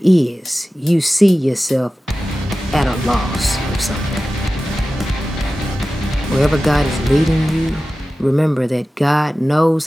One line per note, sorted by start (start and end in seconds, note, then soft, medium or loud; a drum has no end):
0.45 closed hi-hat medium
0.87 closed hi-hat medium
1.28 closed hi-hat medium
1.69 closed hi-hat medium
2.08 2.19 C1 medium
2.08 2.18 C2 medium
2.08 2.19 G2 medium
2.08 8.67 C4 medium
2.08 8.67 G4 medium
2.08 8.68 D5 medium
2.08 kick loud
2.08 crash medium
2.19 2.29 C1 medium
2.19 2.28 C2 medium
2.19 2.29 G2 medium
2.29 2.49 C1 medium
2.29 2.46 C2 medium
2.29 2.47 G2 medium
2.29 crash medium
2.50 2.60 F#1 medium
2.50 2.60 F#2 medium
2.50 2.61 C#3 loud
2.50 snare loud
2.50 crash medium
2.61 2.71 C1 medium
2.61 2.71 C2 medium
2.61 2.71 G2 medium
2.71 2.81 C1 medium
2.71 2.82 C2 medium
2.71 2.81 G2 medium
2.71 crash medium
2.82 2.91 G1 loud
2.82 2.92 G2 medium
2.82 2.92 D3 medium
2.82 kick loud
2.92 3.02 C1 medium
2.92 3.00 C2 medium
2.92 3.00 G2 medium
2.92 crash medium
3.01 3.12 C1 medium
3.01 3.10 C2 medium
3.01 3.11 G2 medium
3.01 snare soft
3.11 3.21 D#1 loud
3.11 3.21 D#2 medium
3.11 3.21 A#2 medium
3.11 kick loud
3.11 crash medium
3.22 3.32 C1 medium
3.22 3.31 C2 medium
3.22 3.31 G2 medium
3.32 3.42 C1 medium
3.32 3.40 C2 medium
3.32 3.41 G2 medium
3.32 snare loud
3.32 crash medium
3.41 3.63 C1 loud
3.41 3.61 C2 loud
3.41 3.62 G2 medium
3.41 3.63 C3 loud
3.41 kick loud
3.55 crash medium
3.63 3.73 C1 medium
3.63 3.73 C2 medium
3.63 3.73 G2 medium
3.73 3.83 D#1 medium
3.73 3.84 D#2 medium
3.73 3.84 A#2 loud
3.73 kick loud
3.73 crash medium
3.84 3.93 C1 medium
3.84 3.92 C2 medium
3.84 3.92 G2 medium
3.93 4.04 C1 medium
3.93 4.03 C2 medium
3.93 4.03 G2 medium
3.93 crash medium
4.04 4.14 C1 medium
4.04 4.12 C2 medium
4.04 4.13 G2 medium
4.13 4.23 C1 medium
4.13 4.23 C2 loud
4.13 4.24 G2 loud
4.13 snare loud
4.13 crash medium
4.24 4.34 C1 medium
4.24 4.33 C2 medium
4.24 4.33 G2 medium
4.34 4.45 C1 medium
4.34 4.43 C2 medium
4.34 4.43 G2 medium
4.34 crash medium
4.44 4.55 G1 loud
4.44 4.53 G2 medium
4.44 4.53 D3 medium
4.44 kick loud
4.53 4.65 C1 medium
4.53 4.62 C2 medium
4.53 4.63 G2 medium
4.59 crash medium
4.64 4.76 C1 medium
4.64 4.73 C2 medium
4.64 4.74 G2 medium
4.69 4.85 D#2 medium
4.69 snare soft
4.75 4.86 D#1 loud
4.75 4.85 A#2 loud
4.79 kick loud
4.79 crash medium
4.85 5.07 C1 medium
4.85 5.03 C2 medium
4.85 5.04 G2 medium
5.00 snare loud
5.00 crash medium
5.06 5.16 F1 loud
5.06 5.17 F2 medium
5.06 5.17 C3 loud
5.06 kick medium
5.16 5.37 C1 medium
5.16 5.35 C2 medium
5.16 5.35 G2 medium
5.21 crash medium
5.37 5.48 C1 loud
5.37 5.48 C2 medium
5.37 5.48 G2 loud
5.37 kick medium
5.42 crash medium
5.49 5.59 C1 medium
5.49 5.58 C2 medium
5.49 5.58 G2 medium
5.59 5.79 C1 medium
5.59 5.77 C2 medium
5.59 5.77 G2 medium
5.59 crash medium
5.80 5.89 F#1 medium
5.80 5.90 F#2 loud
5.80 5.90 C#3 loud
5.80 snare loud
5.80 crash medium
5.90 6.00 C1 medium
5.90 6.00 C2 medium
5.90 6.01 G2 medium
6.01 6.11 C1 medium
6.01 6.10 C2 medium
6.01 6.10 G2 medium
6.01 crash medium
6.11 6.22 G1 medium
6.11 6.19 G2 medium
6.11 6.20 D3 medium
6.11 kick loud
6.20 6.32 C1 medium
6.20 6.31 C2 medium
6.20 6.31 G2 medium
6.20 crash medium
6.25 6.34 C2 medium
6.25 6.34 G2 medium
6.32 6.43 C1 medium
6.32 6.41 C2 medium
6.32 6.42 G2 medium
6.41 6.53 D#1 loud
6.41 6.52 D#2 medium
6.41 6.52 A#2 medium
6.41 kick loud
6.41 crash medium
6.46 6.55 A#2 loud
6.53 6.63 C1 medium
6.53 6.62 C2 medium
6.53 6.62 G2 medium
6.63 6.74 C1 medium
6.63 6.73 C2 medium
6.63 6.73 G2 medium
6.63 snare loud
6.63 crash medium
6.74 6.94 C1 loud
6.74 6.93 C2 medium
6.74 6.94 G2 loud
6.74 6.95 C3 medium
6.74 kick medium
6.85 crash medium
6.94 7.05 C1 medium
6.94 7.05 C2 medium
6.94 7.05 G2 medium
7.06 7.25 C2 medium
7.06 7.26 C3 loud
7.06 7.26 G3 medium
7.06 7.26 C4 loud
7.06 kick loud
7.06 crash medium
7.26 7.36 C1 medium
7.26 7.36 C2 medium
7.26 7.37 G2 loud
7.26 kick loud
7.26 crash medium
7.36 7.46 A#1 medium
7.36 7.45 A#2 medium
7.36 7.46 F3 medium
7.46 7.66 C1 medium
7.46 7.66 C2 medium
7.46 7.66 G2 medium
7.46 7.67 C3 medium
7.46 snare loud
7.46 crash medium
7.66 7.87 D#1 medium
7.66 7.87 D#2 medium
7.66 7.86 A#2 loud
7.66 7.88 D#3 loud
7.66 kick loud
7.66 crash medium
7.87 7.99 C1 loud
7.87 7.97 C2 loud
7.87 7.97 G2 loud
7.87 kick medium
7.97 8.09 F#1 medium
7.97 8.07 F#2 medium
7.97 8.08 C#3 loud
7.97 kick medium
8.07 8.29 F1 medium
8.07 8.27 F2 medium
8.07 8.27 C3 loud
8.07 8.27 F3 loud
8.07 kick medium
8.20 kick medium
8.28 8.49 A#1 medium
8.28 8.48 A#2 medium
8.28 8.49 F3 medium
8.28 8.50 A#3 medium
8.28 kick medium
8.40 snare medium
8.48 8.70 C1 loud
8.48 8.70 C2 medium
8.48 8.70 G2 loud
8.48 8.71 C3 loud
8.48 kick loud
8.61 snare medium